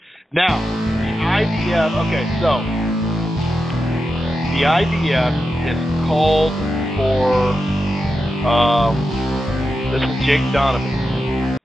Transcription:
0.48 0.71 A1 medium
0.48 1.55 A2 medium
0.48 1.59 E3 medium
0.48 1.56 A3 medium
0.86 1.08 E1 medium
1.22 1.44 A1 medium
1.57 1.79 A1 medium
1.57 3.37 A2 medium
1.57 3.36 E3 medium
1.57 3.35 A3 medium
1.94 2.16 A1 medium
2.30 2.52 G1 medium
2.66 2.88 A1 medium
3.02 3.24 A1 medium
3.36 3.59 E1 medium
3.36 4.43 E2 medium
3.36 4.44 B2 medium
3.36 4.44 E3 medium
3.73 3.95 B1 medium
4.09 4.31 E1 medium
4.44 4.66 E1 medium
4.44 6.24 E2 medium
4.44 6.23 B2 medium
4.44 6.22 E3 medium
4.81 5.03 E1 medium
5.16 5.38 D2 medium
5.53 5.75 E1 medium
5.89 6.11 E1 medium
6.24 6.46 G1 medium
6.24 7.30 G2 medium
6.24 7.31 D3 medium
6.24 7.32 G3 medium
6.60 6.82 D2 medium
6.96 7.18 G1 medium
7.32 7.55 G1 medium
7.32 9.11 G2 medium
7.32 9.10 D3 medium
7.32 9.10 G3 medium
7.69 7.90 G1 medium
8.04 8.26 E1 medium
8.42 8.63 G1 medium
8.78 9.00 B1 medium
9.10 9.35 C2 medium
9.10 10.17 C3 medium
9.10 10.18 G3 medium
9.10 10.20 C4 medium
9.48 9.70 G1 medium
9.84 10.06 C2 medium
10.20 10.42 C2 medium
10.20 11.57 C3 medium
10.20 11.57 G3 medium
10.20 11.57 C4 medium
10.56 10.78 C2 medium
10.92 11.14 A1 medium
11.28 11.50 C2 medium

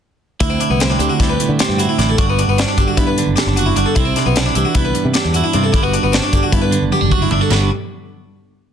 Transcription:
0.40 0.56 D2 medium
0.40 1.98 D2 medium
0.40 0.50 E4 medium
0.40 1.79 E4 medium
0.40 kick medium
0.40 closed hi-hat medium
0.50 0.60 C4 medium
0.60 0.70 D4 medium
0.60 closed hi-hat medium
0.70 0.94 C2 medium
0.70 0.80 B3 medium
0.80 0.90 C4 medium
0.80 1.59 C4 medium
0.80 snare loud
0.80 closed hi-hat medium
0.90 1.00 D4 medium
0.99 1.08 D2 medium
0.99 2.76 D3 medium
0.99 1.09 G4 medium
0.99 closed hi-hat medium
1.09 1.19 F#4 medium
1.20 1.36 D2 medium
1.20 2.98 G3 medium
1.20 1.30 E4 medium
1.20 kick medium
1.20 snare soft
1.20 closed hi-hat medium
1.29 1.49 B4 medium
1.40 2.19 A2 medium
1.40 closed hi-hat medium
1.49 1.57 D3 medium
1.59 2.17 C4 medium
1.59 1.79 G4 medium
1.59 snare loud
1.59 closed hi-hat medium
1.69 1.85 G2 medium
1.78 1.98 E4 medium
1.78 1.89 F#4 medium
1.78 closed hi-hat medium
1.89 1.99 E4 medium
1.99 2.15 A1 medium
1.99 2.17 D2 medium
1.99 2.09 D4 medium
1.99 2.18 E4 medium
1.99 snare soft
1.99 closed hi-hat medium
2.09 2.19 A4 medium
2.17 3.76 G2 medium
2.17 2.29 D4 medium
2.17 3.57 F#4 medium
2.17 kick medium
2.17 closed hi-hat medium
2.30 2.39 B3 medium
2.39 2.48 D4 medium
2.39 closed hi-hat medium
2.48 2.64 G1 medium
2.48 2.58 B3 medium
2.58 2.68 C4 medium
2.58 3.38 D4 medium
2.58 snare loud
2.58 closed hi-hat medium
2.68 2.78 D4 medium
2.77 2.86 G1 medium
2.77 3.17 D3 medium
2.77 2.88 G4 medium
2.77 kick medium
2.77 closed hi-hat soft
2.88 2.97 F#4 medium
2.97 3.21 G2 medium
2.97 3.99 B3 medium
2.97 3.07 E4 medium
2.97 kick medium
2.97 closed hi-hat medium
3.07 3.27 B4 medium
3.18 3.94 D3 medium
3.18 closed hi-hat medium
3.27 3.35 F#1 medium
3.36 3.99 D4 medium
3.36 3.56 G4 medium
3.36 snare loud
3.36 closed hi-hat medium
3.46 3.71 F#1 medium
3.56 3.66 F#4 medium
3.56 3.77 F#4 medium
3.56 closed hi-hat medium
3.66 3.76 E4 medium
3.76 3.84 G1 medium
3.76 3.94 G2 medium
3.76 3.86 D4 medium
3.76 3.94 F#4 medium
3.76 closed hi-hat medium
3.86 3.96 A4 medium
3.95 4.12 C2 medium
3.95 4.55 C3 medium
3.95 4.05 E4 medium
3.95 5.35 E4 medium
3.95 kick loud
3.95 closed hi-hat medium
4.05 4.15 C4 medium
4.16 4.26 D4 medium
4.16 snare soft
4.16 closed hi-hat medium
4.26 4.50 B1 medium
4.26 4.36 B3 medium
4.36 4.46 C4 medium
4.36 5.16 D4 medium
4.36 snare loud
4.36 closed hi-hat medium
4.46 4.55 D4 medium
4.55 4.63 C2 medium
4.55 5.71 E3 medium
4.55 4.65 G4 medium
4.55 closed hi-hat medium
4.65 4.75 F#4 medium
4.75 4.91 C2 medium
4.75 6.53 B3 medium
4.75 4.85 E4 medium
4.75 kick loud
4.75 closed hi-hat medium
4.85 5.04 B4 medium
4.94 5.54 G2 medium
4.94 closed hi-hat medium
5.05 5.13 C3 medium
5.14 5.78 D4 medium
5.14 5.34 G4 medium
5.14 snare loud
5.14 closed hi-hat medium
5.25 5.41 E2 medium
5.34 5.54 E4 medium
5.34 5.44 F#4 medium
5.34 closed hi-hat medium
5.44 5.54 E4 medium
5.53 5.70 G2 medium
5.53 5.72 C3 medium
5.53 5.64 D4 medium
5.53 5.73 E4 soft
5.53 closed hi-hat medium
5.63 5.73 A4 medium
5.73 5.97 G1 medium
5.73 7.30 G2 medium
5.73 5.83 D4 medium
5.73 5.84 E4 medium
5.73 kick medium
5.73 closed hi-hat medium
5.83 5.93 B3 medium
5.83 7.11 F#4 medium
5.94 6.03 D4 medium
5.94 closed hi-hat medium
6.03 6.19 G1 medium
6.03 6.13 B3 medium
6.12 6.22 C4 medium
6.12 6.92 D4 medium
6.12 snare medium
6.12 closed hi-hat medium
6.23 6.33 D4 medium
6.33 6.41 G1 medium
6.33 6.70 D3 medium
6.33 6.43 G4 medium
6.33 kick medium
6.33 closed hi-hat medium
6.43 6.53 F#4 medium
6.52 6.76 G2 medium
6.52 6.91 B3 medium
6.52 6.62 E4 medium
6.52 kick medium
6.52 closed hi-hat medium
6.62 6.82 B4 medium
6.71 7.48 D3 medium
6.71 closed hi-hat medium
6.82 6.90 F#1 medium
6.92 7.01 B3 medium
6.92 7.12 G4 medium
6.92 high tom medium
7.01 7.26 F#1 medium
7.01 7.51 D4 soft
7.11 7.21 F#4 medium
7.11 7.31 F#4 medium
7.11 kick medium
7.22 7.32 E4 medium
7.31 7.39 G1 medium
7.31 7.49 G2 medium
7.31 7.42 D4 medium
7.31 7.41 E4 soft
7.31 floor tom medium
7.41 7.51 F#4 soft
7.41 7.51 A4 medium
7.50 7.69 G1 medium
7.50 7.68 G2 medium
7.50 7.69 D3 medium
7.50 7.70 G3 medium
7.50 7.69 B3 medium
7.50 7.70 D4 medium
7.50 7.70 F#4 soft
7.50 snare medium
7.50 floor tom medium
7.50 crash medium

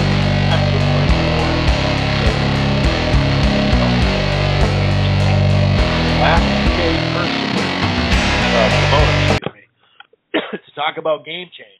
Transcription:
0.00 1.05 G1 medium
0.00 1.08 G2 loud
0.00 1.09 D3 medium
0.00 1.09 G3 loud
0.09 snare soft
0.22 crash medium
0.51 crash medium
0.80 crash medium
1.09 1.64 E1 medium
1.09 1.66 E2 loud
1.09 1.67 B2 medium
1.09 1.68 E3 loud
1.09 kick loud
1.09 crash medium
1.39 crash medium
1.66 2.81 C#1 medium
1.66 2.83 C#2 medium
1.66 2.84 G#2 loud
1.66 2.84 C#3 loud
1.66 kick loud
1.66 crash medium
1.97 crash medium
2.26 kick loud
2.26 snare loud
2.26 crash medium
2.56 crash medium
2.84 3.12 E1 loud
2.84 3.11 E2 loud
2.84 3.12 B2 loud
2.84 3.13 E3 loud
2.84 kick loud
2.84 crash medium
3.12 3.41 C#1 medium
3.12 3.41 C#2 medium
3.12 3.42 G#2 loud
3.12 3.42 C#3 medium
3.12 kick loud
3.12 crash medium
3.42 3.70 C#1 medium
3.42 3.70 C#2 medium
3.42 3.71 G#2 loud
3.42 3.72 C#3 loud
3.42 kick loud
3.42 crash medium
3.71 4.00 B1 loud
3.71 4.00 B2 medium
3.71 4.01 F#3 loud
3.71 4.01 B3 loud
3.71 kick loud
3.71 crash medium
4.02 5.73 G1 loud
4.02 5.76 G2 medium
4.02 5.77 D3 medium
4.02 5.77 G3 loud
4.02 kick loud
4.02 crash medium
4.32 crash medium
4.61 kick loud
4.61 snare loud
4.61 crash medium
4.91 crash medium
5.20 crash medium
5.50 crash medium
5.77 6.33 E1 medium
5.77 6.35 E2 medium
5.77 6.35 B2 loud
5.77 6.36 E3 loud
5.77 kick loud
5.77 crash medium
6.08 crash medium
6.36 6.64 C#1 medium
6.36 6.64 C#2 medium
6.36 6.65 G#2 medium
6.36 6.65 C#3 medium
6.36 kick loud
6.36 crash medium
6.64 6.93 E1 loud
6.64 7.22 E2 medium
6.64 7.23 B2 medium
6.64 7.23 E3 medium
6.64 kick loud
6.64 crash medium
7.23 7.52 C#2 medium
7.23 7.52 G#2 loud
7.23 7.52 C#3 medium
7.53 7.81 F#2 medium
7.53 7.81 C#3 loud
7.53 7.82 F#3 loud
7.53 snare medium
7.82 8.11 B2 loud
7.82 8.11 F#3 loud
7.82 8.11 B3 loud
7.82 mid tom medium
7.98 floor tom medium
8.11 8.39 C#1 medium
8.11 8.40 C#2 medium
8.11 8.40 G#2 loud
8.11 8.40 C#3 loud
8.11 kick loud
8.11 crash loud
8.11 crash medium
8.40 8.68 B1 loud
8.40 8.68 B2 medium
8.40 8.69 F#3 loud
8.40 8.70 B3 loud
8.40 crash medium
8.68 9.38 G1 medium
8.68 9.38 G2 medium
8.68 9.38 D3 loud
8.68 9.38 G3 loud
8.68 crash medium
8.99 kick medium
8.99 crash medium
9.28 snare loud
9.28 crash medium

